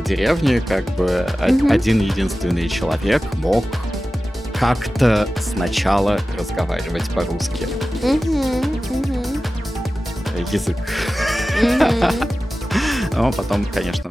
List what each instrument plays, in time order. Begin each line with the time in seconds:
Already playing: synth texture A3 E4, ambient pad E4 A4 A5
0.06 oud E3, synth arpeggio sound A3, kick, closed hi-hat
0.16 analog synth bass A1, oud E3, closed hi-hat
0.26 analog synth bass A1, oud E4, synth arpeggio sound A#4, cross-stick, open hi-hat
0.36 analog synth bass A1, oud E3, closed hi-hat
0.47 oud E3, synth arpeggio sound A3, kick, cross-stick, clap, closed hi-hat
0.57 analog synth bass A1, synth arpeggio sound A#3, oud C#4, closed hi-hat
0.67 analog synth bass A1, oud E3, synth arpeggio sound G3, open hi-hat
0.77 analog synth bass A1, oud E3, closed hi-hat
0.87 synth arpeggio sound C#4, oud D4, kick, closed hi-hat
0.98 analog synth bass A1, oud E3, synth arpeggio sound A3, cross-stick, closed hi-hat
1.08 analog synth bass A1, oud E3, open hi-hat
1.18 analog synth bass A1, synth arpeggio sound A3, cross-stick
1.28 oud E3, kick, clap, closed hi-hat
1.38 analog synth bass A#1, synth arpeggio sound A#3, oud G4, cross-stick, closed hi-hat
1.49 analog synth bass A#1, oud E3, open hi-hat
1.59 analog synth bass A#1, oud E3, synth arpeggio sound A3, closed hi-hat, zap
1.69 synth arpeggio sound A3, oud E4, synth texture A4, kick, closed hi-hat
1.79 analog synth bass A1, oud A3, cross-stick, closed hi-hat
1.89 analog synth bass A1, oud A3, synth arpeggio sound A#4, open hi-hat
2.00 analog synth bass A1, oud E4, ambient pad G5, cross-stick, closed hi-hat
2.10 synth arpeggio sound A3, oud A3, kick, clap, closed hi-hat
2.20 analog synth bass A1, oud A3, synth arpeggio sound A#3, cross-stick, closed hi-hat
2.30 analog synth bass A1, synth arpeggio sound G3, oud A3, open hi-hat
2.40 analog synth bass A#1, oud E4, closed hi-hat
2.51 oud A3, synth arpeggio sound C#4, kick, cross-stick, closed hi-hat
2.61 analog synth bass A1, synth arpeggio sound A3, oud A3, closed hi-hat
2.71 analog synth bass A1, oud E4, cross-stick, open hi-hat
2.81 analog synth bass A1, synth arpeggio sound A3, oud A3, closed hi-hat
2.91 oud A3, kick, cross-stick, clap, closed hi-hat
3.02 analog synth bass A1, synth arpeggio sound A#3, closed hi-hat
3.12 analog synth bass A1, oud A3, open hi-hat
3.22 analog synth bass A1, synth arpeggio sound A#3, oud G4, cross-stick, closed hi-hat
3.32 synth arpeggio sound A3, oud A3, kick, closed hi-hat
3.42 analog synth bass A1, oud A3, cross-stick, closed hi-hat
3.53 analog synth bass A1, oud E4, synth arpeggio sound A#4, open hi-hat
3.63 analog synth bass A1, oud A3, wobble bass A3, cross-stick, closed hi-hat
3.73 oud A3, synth arpeggio sound A3, kick, clap, closed hi-hat
3.83 analog synth bass A1, synth arpeggio sound A#3, oud D4, closed hi-hat
3.93 analog synth bass A1, synth arpeggio sound G3, oud A3, cross-stick, open hi-hat
4.04 analog synth bass A1, oud A3, closed hi-hat
4.14 synth arpeggio sound C#4, oud C#4, kick, cross-stick, closed hi-hat
4.24 analog synth bass A1, synth arpeggio sound A3, oud A3, closed hi-hat
4.34 analog synth bass A1, oud A3, cross-stick, open hi-hat
4.45 analog synth bass A1, synth arpeggio sound A3, closed hi-hat
4.55 oud A3, kick, clap, closed hi-hat
4.65 analog synth bass A1, oud A3, synth arpeggio sound A#3, cross-stick, closed hi-hat
4.75 analog synth bass A1, oud A3, open hi-hat
4.85 analog synth bass A1, oud A3, synth arpeggio sound A#3, cross-stick, closed hi-hat
4.96 synth arpeggio sound A3, oud E4, kick, closed hi-hat
5.06 analog synth bass A1, oud A3, cross-stick, closed hi-hat
5.16 analog synth bass A1, oud A3, synth arpeggio sound A#4, open hi-hat
5.26 analog synth bass A1, oud E4, closed hi-hat
5.36 oud A3, synth arpeggio sound A3, kick, cross-stick, clap, closed hi-hat
5.47 analog synth bass A1, oud A3, synth arpeggio sound A#3, closed hi-hat
5.57 analog synth bass A1, synth arpeggio sound G3, oud A3, cross-stick, open hi-hat
5.67 analog synth bass A#1, oud E4, closed hi-hat
5.77 oud A3, synth arpeggio sound C#4, kick, cross-stick, closed hi-hat
5.87 analog synth bass A1, oud A3, synth arpeggio sound A3, closed hi-hat
5.98 analog synth bass A1, oud E4, open hi-hat
6.08 analog synth bass A1, oud A3, synth arpeggio sound A3, cross-stick, closed hi-hat
6.18 oud A3, kick, clap, closed hi-hat
6.28 analog synth bass A1, synth arpeggio sound A#3, cross-stick, closed hi-hat
6.38 analog synth bass A1, oud A3, open hi-hat
6.49 analog synth bass A1, synth arpeggio sound A#3, oud G4, cross-stick, closed hi-hat
6.59 oud A3, synth arpeggio sound A3, kick, closed hi-hat
6.69 analog synth bass A1, oud A3, closed hi-hat
6.79 analog synth bass A1, oud E4, synth arpeggio sound A#4, cross-stick, open hi-hat
6.89 analog synth bass A1, oud A3, closed hi-hat
7.00 oud A3, synth arpeggio sound A3, kick, cross-stick, clap, closed hi-hat
7.10 analog synth bass A1, synth arpeggio sound A#3, oud D4, closed hi-hat
7.20 analog synth bass A1, synth arpeggio sound G3, oud A3, open hi-hat
7.30 analog synth bass A1, oud A3, closed hi-hat
7.40 oud C#4, synth arpeggio sound C#4, kick, snare, closed hi-hat, swell
7.51 analog synth bass A1, oud A3, synth arpeggio sound A3, snare, closed hi-hat
7.61 analog synth bass G1, oud A3, synth arpeggio sound A4, open hi-hat
7.68 analog synth bass G1, synth arpeggio sound A#3, snare, closed hi-hat
7.81 oud A3, synth arpeggio sound A#3, kick, snare, clap, closed hi-hat
7.91 analog synth bass A1, synth arpeggio sound A3, oud E4, snare, closed hi-hat
8.02 analog synth bass A1, oud A3, open hi-hat
8.09 analog synth bass A1, oud A3, synth arpeggio sound A#3, snare, closed hi-hat
8.22 synth arpeggio sound A3, synth texture A3 E4, oud E4, kick, closed hi-hat, crash, ride, shaker
8.32 analog synth bass A1, oud A3, cross-stick, closed hi-hat
8.42 analog synth bass A1, oud A3, synth arpeggio sound A#4, open hi-hat, ride, shaker
8.53 analog synth bass A1, oud E4, ambient pad A5, cross-stick, closed hi-hat, shaker
8.62 synth arpeggio sound A3, oud A3, kick, clap, closed hi-hat, ride, shaker
8.73 analog synth bass A1, oud A3, synth arpeggio sound A#3, cross-stick, closed hi-hat
8.83 analog synth bass A1, synth arpeggio sound G3, oud A3, open hi-hat, ride, shaker
8.94 analog synth bass A#1, oud E4, closed hi-hat, shaker
9.04 oud A3, synth arpeggio sound C#4, kick, cross-stick, closed hi-hat, ride, shaker
9.14 analog synth bass A1, synth arpeggio sound A3, oud A3, closed hi-hat
9.24 analog synth bass A1, oud E4, cross-stick, open hi-hat, ride, shaker
9.34 analog synth bass A1, synth arpeggio sound A3, oud A3, closed hi-hat, shaker
9.45 oud A3, kick, cross-stick, clap, closed hi-hat, ride, shaker
9.55 analog synth bass A1, synth arpeggio sound A#3, closed hi-hat
9.65 analog synth bass A1, oud A3, open hi-hat, ride, shaker
9.75 analog synth bass A1, synth arpeggio sound A#3, oud G4, cross-stick, closed hi-hat, shaker
9.85 synth arpeggio sound A3, oud A3, kick, closed hi-hat, ride, shaker
9.96 analog synth bass A1, oud A3, cross-stick, closed hi-hat
10.05 analog synth bass A1, oud E4, synth arpeggio sound A#4, open hi-hat, ride, shaker
10.16 analog synth bass A1, wobble bass A3, oud A3, cross-stick, closed hi-hat, shaker
10.26 synth arpeggio sound A3, oud A3, kick, clap, closed hi-hat, ride, shaker
10.36 analog synth bass A1, synth arpeggio sound A#3, oud D4, closed hi-hat
10.47 analog synth bass A1, synth arpeggio sound G3, oud A3, cross-stick, open hi-hat, ride, shaker
10.56 analog synth bass A1, oud A3, closed hi-hat, shaker
10.66 synth arpeggio sound C#4, oud C#4, kick, cross-stick, closed hi-hat, ride, shaker
10.77 analog synth bass A1, synth arpeggio sound A3, oud A3, closed hi-hat
10.87 analog synth bass A1, wobble bass G3, oud A3, cross-stick, open hi-hat, ride, shaker
10.98 analog synth bass A1, synth arpeggio sound A3, closed hi-hat, shaker
11.08 oud A3, kick, clap, closed hi-hat, ride, shaker
11.18 analog synth bass A1, oud A3, synth arpeggio sound A#3, cross-stick, closed hi-hat
11.28 analog synth bass A1, oud A3, open hi-hat, ride, shaker
11.38 analog synth bass A1, oud A3, synth arpeggio sound A#3, cross-stick, closed hi-hat, shaker
11.49 synth arpeggio sound A3, oud D4, synth texture D4, kick, closed hi-hat, ride, shaker
11.59 analog synth bass A1, oud E3, cross-stick, closed hi-hat
11.69 analog synth bass A1, oud E3, synth arpeggio sound A#4, open hi-hat, ride, shaker
11.79 analog synth bass A1, oud D4, closed hi-hat, shaker
11.89 oud E3, synth arpeggio sound A3, kick, cross-stick, clap, closed hi-hat, ride, shaker
12.00 analog synth bass A1, oud E3, synth arpeggio sound A#3, closed hi-hat
12.10 analog synth bass A1, oud E3, synth arpeggio sound G3, cross-stick, open hi-hat, ride, shaker
12.20 analog synth bass A#1, oud D4, closed hi-hat, shaker
12.30 oud E3, synth arpeggio sound C#4, kick, cross-stick, closed hi-hat, ride, shaker
12.40 analog synth bass A1, oud E3, synth arpeggio sound A3, closed hi-hat
12.51 analog synth bass A1, oud E4, open hi-hat, ride, shaker
12.61 analog synth bass A1, oud E3, synth arpeggio sound A3, cross-stick, closed hi-hat, shaker
12.71 oud E3, kick, clap, closed hi-hat, ride, shaker
12.81 analog synth bass A1, synth arpeggio sound A#3, cross-stick, closed hi-hat
12.91 analog synth bass A1, oud E3, open hi-hat, ride, shaker
13.02 analog synth bass A1, synth arpeggio sound A#3, oud E4, cross-stick, closed hi-hat, shaker
13.12 oud E3, synth arpeggio sound A3, kick, closed hi-hat, ride, shaker
13.22 analog synth bass A1, oud E3, closed hi-hat
13.32 analog synth bass A1, oud E4, synth arpeggio sound A#4, cross-stick, open hi-hat, ride, shaker
13.42 analog synth bass A1, oud E3, closed hi-hat, shaker
13.53 oud E3, synth arpeggio sound A3, kick, cross-stick, clap, closed hi-hat, ride, shaker
13.63 analog synth bass A1, synth arpeggio sound A#3, oud C#4, closed hi-hat
13.73 analog synth bass A1, oud E3, synth arpeggio sound G3, open hi-hat, ride, shaker
13.83 analog synth bass A1, oud E3, closed hi-hat, shaker
13.93 synth arpeggio sound C#4, oud D4, kick, closed hi-hat, ride, shaker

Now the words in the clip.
деревни как бы Мгм. один единственный человек мог как-то сначала разговаривать по-русски. Мгм. Э, язык. Мгм. Но потом, конечно,